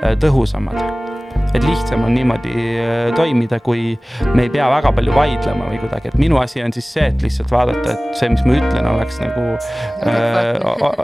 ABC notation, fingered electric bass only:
X:1
M:4/4
L:1/16
Q:"Swing 16ths" 1/4=69
K:Gm
V:1 name="Fingered electric bass" clef=bass
G,,,3 F,,, z2 G,,,8 z2 | z3 F,,, z2 G,,,6 B,,, z3 | C,,3 B,,, z2 C,,8 z2 |]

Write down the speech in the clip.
tõhusamad et lihtsam on niimoodi äh, toimida, kui me ei pea väga palju vaidlema või kuidagi, et minu asi on siis see, et lihtsalt vaadata, et see, mis ma ütlen, oleks nagu äh,